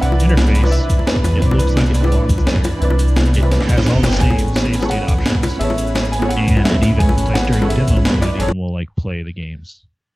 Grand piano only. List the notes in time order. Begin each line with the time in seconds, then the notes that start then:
0.01 F#5
0.71 E5
1.06 B4
1.41 C5
1.58 B4
4.20 G#5
4.90 F#5
5.59 E5
6.12 G#5
6.29 F#5
6.57 F#5
6.64 E5
6.99 G#5
7.34 F#5
7.69 E5
8.21 D5
8.39 C#5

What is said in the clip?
interface. It looks like it belongs there. It has all the same save state options, and it even like during demo mode, it even will like play the games.